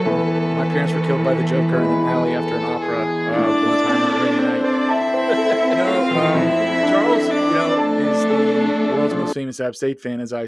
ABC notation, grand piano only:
X:1
M:6/8
L:1/16
Q:3/8=39
K:Am
V:1 name="Grand piano"
[E,,A,EB]6 [E,,^G,EB]6 | A,, A, C A C c a c A C A, E, | F,, A, D A D d a d A D A, F, |]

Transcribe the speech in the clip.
my parents were killed by the Joker in an alley after an opera uh, one time on a rainy night. no, um, Charles, you know, is the world's most famous App State fan, as I